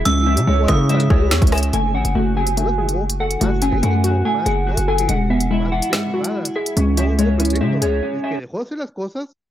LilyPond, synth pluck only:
\new Staff \with { instrumentName = "Synth pluck" } { \time 4/4 \key fis \dorian \tempo 4 = 143 gis8 cis'8 gis8 e'8 gis8 gis'4 gis''8 | a8 cis'8 a8 fis'8 a8 gis'4 a'8 | a8 cis'8 a8 fis'8 a8 gis'4 a'8 | gis8 b8 gis8 e'8 gis8 fis'4 gis'8 |
gis8 cis'8 gis8 e'8 gis8 gis'4 gis''8 | }